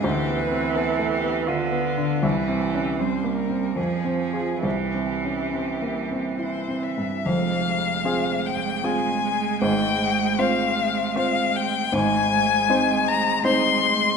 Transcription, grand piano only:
X:1
M:3/4
L:1/8
Q:1/4=78
K:Fm
V:1 name="Grand piano"
(3=D,, =B, C (3B, =A, B, (3F B, =D, | (3C,, C D (3C B, C (3F,, C [FA] | (3C,, C D (3C B, C (3=E C G,, | [F,,,F,,]2 [CFA]2 [CFA]2 |
[A,,,A,,]2 [CFc]2 [CFc]2 | [A,,,A,,]2 [CEc]2 [CEc]2 |]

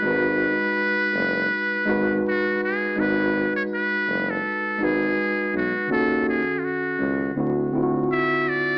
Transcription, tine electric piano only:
X:1
M:4/4
L:1/8
Q:"Swing 16ths" 1/4=82
K:G#phr
V:1 name="Tine electric piano"
[G,DFB]3 z2 [G,DFB]2 z | [G,DFB]3 z2 [G,DFB]2 z | [D,CFA]3 z [=D,=CEF] [D,CE^EF]2 z |]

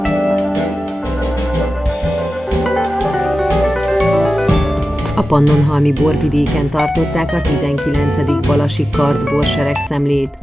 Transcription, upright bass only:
X:1
M:4/4
L:1/8
Q:"Swing" 1/4=122
K:E
V:1 name="Upright bass" clef=bass
E,,4 B,,,4 | E,,2 D,,2 C,,2 B,,,2 | A,,,2 G,,,2 A,,,2 G,,,2 | F,,,2 ^A,,, z C,,2 E,,2 |
F,,2 G,,2 A,,2 F,,2 |]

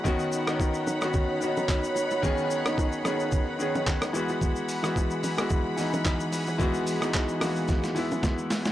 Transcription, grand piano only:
X:1
M:4/4
L:1/16
Q:"Swing 16ths" 1/4=110
K:F#dor
V:1 name="Grand piano"
[D,B,CF]2 z [D,B,CD]3 z [D,B,CF]2 z [D,B,CF]4- [D,B,CF] z | [D,B,CG]2 z [D,B,CD]2 z [D,B,CG]3 z [D,B,CG]4 [E,G,B,F]2- | [E,G,B,F]2 z [E,G,B,F]3 z [E,G,B,F]2 z [E,G,B,D]4- [E,G,B,D] z | [E,G,B,F]2 z [E,G,B,D]2 z [E,G,^A,B,F]3 z [E,G,B,E]4- [E,G,B,E] z |]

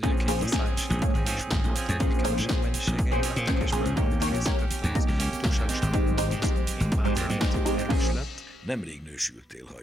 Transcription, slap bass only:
X:1
M:4/4
L:1/16
Q:"Swing 16ths" 1/4=122
K:Bbdor
V:1 name="Slap bass" clef=bass
B,,,3 B,, z3 B,,, z A,,, A,, z A,,, B,,, z F,, | B,,,3 B,, z3 B,,, z B,, z B,,2 z B,,, D,, | E,,3 B,,, z3 E,, z D,, D,, z D,, E,, z A,,, | A,,,3 A,, z3 A,,, z A,, F,, A,, z4 |
B,,,2 z12 z2 |]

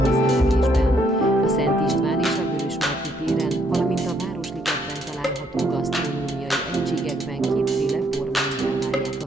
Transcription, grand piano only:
X:1
M:4/4
L:1/16
Q:1/4=130
K:Am
V:1 name="Grand piano"
[A,A]2 [B,B]3 [Cc]2 [B,B] [A,A]2 [G,G]2 [A,A]2 [G,G]2 | z16 | z16 | z16 |
z16 |]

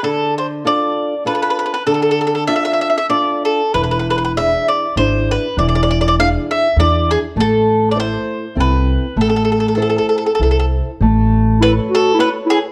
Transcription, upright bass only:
X:1
M:3/4
L:1/8
Q:1/4=99
K:Am
V:1 name="Upright bass" clef=bass
z6 | z6 | E,,,4 ^G,,,2 | E,,,4 E,,2 |
A,,,4 C,,2 | A,,,4 C,,2 | [K:A] A,,,4 z2 |]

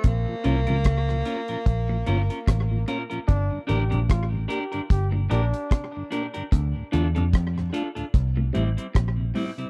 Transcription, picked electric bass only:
X:1
M:4/4
L:1/16
Q:"Swing 16ths" 1/4=74
K:Gdor
V:1 name="Picked electric bass" clef=bass
B,,, z C,, _D,, D,,2 z2 B,,,2 G,,, z A,,,2 z2 | G,,, z A,,, B,,, A,,,2 z2 G,,,2 B,,, z4 z | D,, z E,, F,, F,,2 z2 C,,2 A,,, z B,,,2 z2 |]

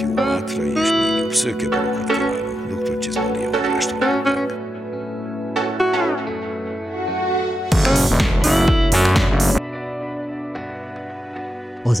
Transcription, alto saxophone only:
X:1
M:4/4
L:1/16
Q:"Swing 16ths" 1/4=125
K:F#m
V:1 name="Alto saxophone"
z C2 z3 E4 z6 | z C C z12 z | z C2 C C z8 z3 | F3 z12 z |
z C2 z3 E4 z6 |]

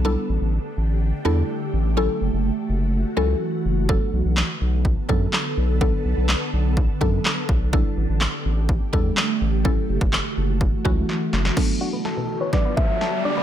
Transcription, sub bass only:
X:1
M:4/4
L:1/16
Q:1/4=125
K:Bm
V:1 name="Sub bass" clef=bass
B,,,2 A,,, A,,,2 z A,,,4 E,,2 z2 A,,,2- | A,,,2 F,,, F,,,2 z F,,,4 C,,2 z2 F,,,2- | F,,,2 B,,, B,,,2 z B,,,4 F,,2 z2 B,,,2- | B,,,2 B,,, B,,,2 z B,,,4 F,,2 z2 B,,,2- |
B,,,2 A,,, A,,,2 z A,,,4 E,,2 z2 A,,,2- | A,,,2 F,,, F,,,2 z F,,,4 C,,2 z2 F,,,2 | z16 |]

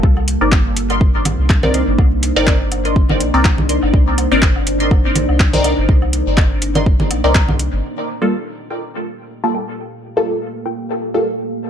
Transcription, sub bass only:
X:1
M:4/4
L:1/16
Q:"Swing 16ths" 1/4=123
K:Gm
V:1 name="Sub bass" clef=bass
C,,3 G,,,6- G,,, B,,, C,,4 G,,, | C,,3 G,,,6- G,,, B,,, C,,4 G,,, | C,,3 G,,,6- G,,, B,,, C,,4 G,,, | C,,3 G,,,6- G,,, B,,, C,,4 G,,, |
z16 | z16 |]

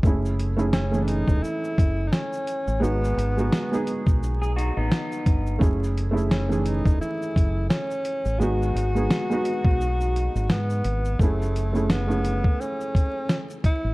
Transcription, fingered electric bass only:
X:1
M:4/4
L:1/16
Q:"Swing 16ths" 1/4=86
K:F#dor
V:1 name="Fingered electric bass" clef=bass
F,,,6- F,,, E,,, z2 F,,,2 z3 A,,, | G,,,2 G,,,2 z3 B,,,4 A,,, z2 =G,,,2 | F,,,6- F,,, E,,, z2 F,,,2 z3 A,,, | G,,,2 G,,,2 z3 B,,,4 G,,, G,,2 G,,,2 |
F,,,6- F,,, z8 A,,, |]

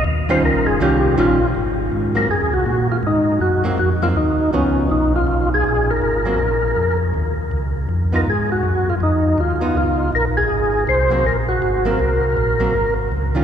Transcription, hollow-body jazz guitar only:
X:1
M:4/4
L:1/8
Q:"Swing" 1/4=161
K:Abmix
V:1 name="Hollow-body jazz guitar"
z [E,=G,DF]3 [E,G,DF]2 [E,G,DF] z | z3 [G,B,C] z4 | z3 [G,B,C] z [G,B,C] z2 | [F,_CE]4- [F,CE] z3 |
z [G,B,C] z6 | z3 [_CEF] z4 | z3 [_CEF]3 z2 | z3 [G,B,C] z3 [G,B,C] |
z3 [G,B,C] z3 [E,=G,DF] |]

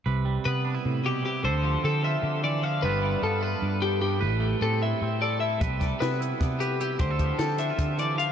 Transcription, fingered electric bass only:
X:1
M:7/8
L:1/8
Q:1/4=151
K:C
V:1 name="Fingered electric bass" clef=bass
C,,2 C,2 C,3 | D,,2 D,2 D,3 | G,,,2 G,,2 G,,3 | A,,,2 A,,2 A,,3 |
C,,2 C,2 C,3 | D,,2 D,2 D,3 |]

